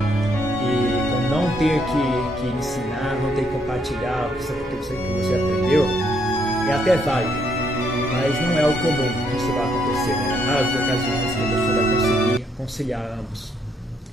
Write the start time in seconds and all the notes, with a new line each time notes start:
Already playing: G#2
0.00 D4 D5
0.34 A2 C#4 C#5 F#5
1.40 B2 B3 B4 G#5
1.79 E5
2.17 D5
2.56 C#3 F#4 G#4 C#5
3.75 C#3 F4 G#4
4.15 A4
4.53 B4
4.91 F#2 F#4 C#5 C#6
5.64 A5 A6
5.99 A2 G#5 G#6
6.36 E4
6.71 F#5 F#6
7.08 B2 D4 E5 E6
7.81 D5 D6
8.18 D4 F#5 F#6
9.26 B2 C#4 B4 B5
9.93 G#5 G#6
10.30 F#5 F#6
11.01 F5 F6
11.36 A2 F#4 E5 E6
12.04 D5 D6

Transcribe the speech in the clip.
e com não ter que, que ensinar, não ter que compartilhar o que você, que você, que você aprendeu, é até válido, mas não é o comum que isso vai acontecer. Né? Raras as ocasiões que a pessoa vai conseguir conciliar ambos.